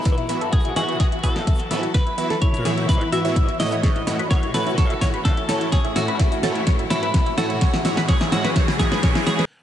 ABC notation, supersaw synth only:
X:1
M:4/4
L:1/16
Q:1/4=127
K:E
V:1 name="Supersaw synth"
z2 [E,B,EFe] z3 [E,B,EFe]4 [E,B,EFe] z3 [E,B,EFe] z | z2 [E,B,EFe] z3 [E,B,EFe]4 [E,B,EFe] [E,B,EFc] z2 [A,,A,EFc]2 | z2 [A,,A,EFc] z3 [A,,A,EFc]2 z2 [A,,A,EFc] z3 [A,,A,EFc]2 | z2 [A,,A,EFc] z3 [A,,A,EFc]2 z2 [A,,A,EFc] z3 [A,,A,EFc]2 |
z2 [G,,G,EFc] z3 [G,,G,EFc] z3 [G,,G,EFc] z3 [G,,G,EFc] z |]